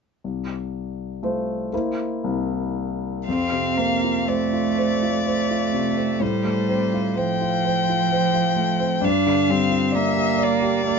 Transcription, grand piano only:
0.24 C2
1.23 A3 F4 C5
1.73 A#3 E4 C5
2.24 C2
3.28 F2
3.52 C3
3.77 C4
4.04 F4
4.28 C5
4.53 F4
4.78 C5
5.02 F4
5.27 C5
5.51 F4
5.73 C3
5.97 C4
6.20 A2
6.45 A3
6.69 C4
6.94 F4
7.17 C5
7.41 F4
7.65 C5
7.90 F4
8.12 C5
8.34 F4
8.56 A3
8.80 C4
9.01 G2
9.26 D3
9.49 G3
9.71 F4
9.92 D5
10.16 G4
10.38 D5
10.62 G4
10.88 D5

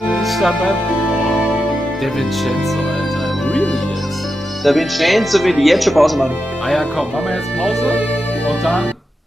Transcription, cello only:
Already playing: F4
0.88 E4
1.71 D4
2.12 E4
4.66 G4
5.90 F4
6.31 G4
6.52 F4
6.71 E4
6.92 G4
7.12 A4
8.34 G4

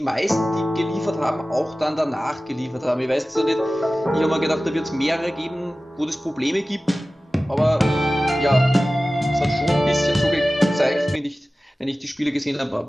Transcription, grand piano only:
0.29 A2 E3 A3 E4 C#5
3.35 E4 A4
3.59 G4 C#5
3.82 A4 E5
4.05 E2 E3 G3 E4 A#4
7.80 A2 F3 D4 A4
8.74 F3 D4 F4
9.67 F3 D4 A4
10.61 F3 D4 A4

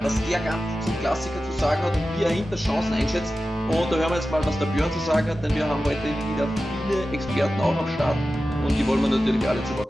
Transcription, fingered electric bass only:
Already playing: A1
0.17 A1
0.89 C2
1.59 G2
1.95 E2
2.31 A1
2.65 A1
3.01 A1
3.72 C2
4.43 G2
4.79 E2
5.15 A1
5.50 A1
5.85 A1
6.57 C2
7.28 G2
7.63 E2
7.99 D2
8.70 A1
9.42 C2

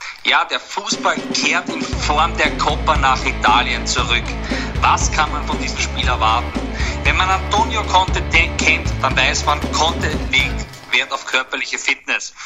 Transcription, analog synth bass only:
1.93 A1
2.44 E1
2.70 A1
2.95 A1
3.19 A1
3.47 A1
3.98 A1
4.22 A1
4.48 A1
4.76 E2
5.01 G1
5.27 A1
5.52 A1
5.78 C#2
6.03 D2
6.54 A1
6.80 D2
7.05 D2
7.29 D2
7.54 D2
8.08 D2
8.33 D2
8.58 D2
8.85 A2
9.11 B1
9.36 D2
9.61 D2
9.86 D2
10.13 A1
10.39 A1

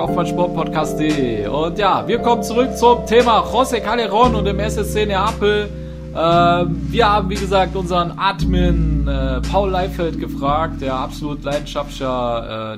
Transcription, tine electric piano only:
Already playing: G4
0.07 E3 G3 A3 D4 A4 C5 F5
0.80 G4 A4 E5
1.86 D5
2.14 G3 C4
2.18 A4 C5 F5
2.53 E5
2.88 E5
3.23 C5
3.57 D5
3.91 D5
4.24 D#3 F#3 A#3 C4 D#4 F#4 C5
6.28 D#3 F#3
6.35 A3 C#4
8.39 D#3 G#3 C4
8.44 C#4
10.13 A#3 C#4 D#4

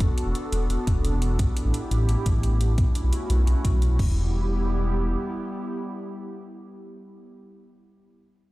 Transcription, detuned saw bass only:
0.00 E1
0.27 E1
0.53 E1
0.70 E1
0.87 E1
1.13 E1
1.39 A1
1.65 A1
1.91 A1
2.09 A1
2.26 A1
2.52 A1
2.78 B1
3.04 B1
3.30 B1
3.47 B1
3.65 B1
3.91 B1
3.99 E1

